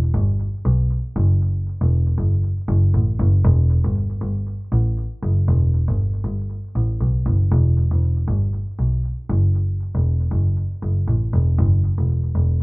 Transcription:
0.14 G1
0.65 B1
1.16 F#1
1.81 E1
2.18 F#1
2.69 F#1
2.94 A1
3.20 F#1
3.45 E1
3.85 G1
4.21 G1
4.72 A1
5.23 F#1
5.48 E1
5.88 G1
6.25 G1
6.75 A1
7.01 B1
7.26 F#1
7.52 E1
7.92 E1
8.28 G1
8.79 B1
9.30 F#1
9.95 E1
10.32 F#1
10.82 F#1
11.08 A1
11.33 E1
11.59 F#1
11.98 E1
12.35 E1

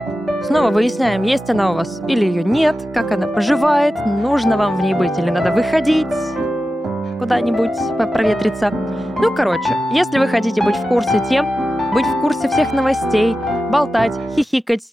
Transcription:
Already playing: E5
0.06 F3 G3 D4
0.28 D5
0.41 C5
0.53 F3 G3 D4 B4
1.04 B1
1.53 F3 G3 D4
2.03 F3 G3 D4
2.51 C2
2.97 E3 G3 G4 C5
3.22 D5
3.34 F5
3.47 E3 G3 G4 E5
3.96 D2 F5
4.31 A5
4.43 D3 B3 G4 G5
4.68 A5
4.80 G5
4.92 D3 B3 G4 F5
5.04 G5
5.16 F5
5.27 D5
5.40 C2 E5
5.89 E3 C4 G4
6.11 D5
6.36 E3 C4 G4 C5
6.84 G2
7.32 E3 C4 G4
7.41 D5
7.54 E5
7.66 F5
7.78 E3 C4 G4 G5
7.90 E5
8.01 F5
8.12 E5
8.23 C2 D#5
8.72 F#3 C4 A4
9.16 F#3 C4 A4 C6
9.52 B5
9.65 C3 A5
10.16 F#3 C4 A4
10.61 F#3 C4 A4 G#5
10.73 F5
10.84 F#5
10.96 F5
11.07 C2 G5
11.57 E3 C4 G4
11.79 A5
11.92 B5
12.03 E3 C4 G4 A5
12.40 F5
12.52 D2 G5
13.02 F3 B3 G4
13.43 G5
13.47 F3 B3 G4 F5
13.98 C2

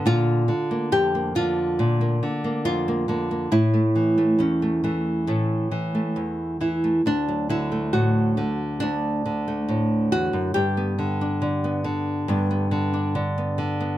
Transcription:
Already playing: D3
0.06 A#2 F4
0.48 D3
0.71 A#3
0.92 F2 G4
1.15 A#3
1.35 D3 F4
1.79 A#2
2.01 A#3
2.23 D3
2.44 A#3
2.65 F2 F4
2.88 A#3
3.08 D3 A#3
3.31 A#3
3.52 A2 E4
3.74 A3
3.95 E3
4.18 A3
4.39 E2 C#4
4.62 A3
4.84 E3 A3
5.27 A2 A3
5.71 E3
5.95 A3
6.16 E2
6.61 E3 E4
6.84 A3
7.06 D2 D4
7.28 F#3
7.49 D3 E4
7.72 A3
7.93 A2 F#4
8.37 D3 A3
8.80 D2 D4
9.26 D3
9.48 A3
9.69 A2
10.12 E2 F#4
10.33 F#2
10.54 G2 G4
10.77 B3
10.99 D3
11.21 D4
11.42 D3
11.64 B3
11.84 D3
12.28 G2 B3 D4
12.51 B3
12.71 D3
12.94 D4
13.15 D3
13.38 B3
13.58 D3
13.81 B3

